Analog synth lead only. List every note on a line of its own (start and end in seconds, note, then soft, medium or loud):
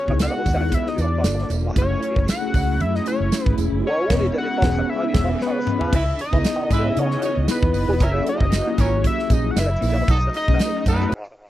0.00 0.18 C#5 loud
0.22 0.76 F#5 loud
0.74 0.90 E5 loud
0.88 1.02 D#5 medium
1.00 1.51 D5 medium
1.78 2.26 C#5 loud
2.30 2.83 F#5 loud
2.81 2.97 E5 medium
2.95 3.07 D#5 medium
3.07 3.55 C#5 medium
3.87 4.34 C#5 loud
4.38 4.91 F#5 loud
4.89 5.41 E5 medium
5.42 5.96 B4 medium
5.95 6.20 E5 loud
6.21 6.74 D#5 medium
6.73 7.00 E5 medium
6.99 7.24 C#5 medium
7.25 7.36 C#5 medium
7.51 8.05 B4 medium
8.03 8.28 E5 loud
8.29 8.82 D#5 medium
8.80 9.05 C#5 medium
9.07 9.34 E5 loud
9.33 9.52 D#5 medium
9.51 9.60 F#5 medium
9.59 10.12 E5 loud
10.11 10.36 D#5 loud
10.37 10.84 D#5 loud
10.88 11.14 B4 loud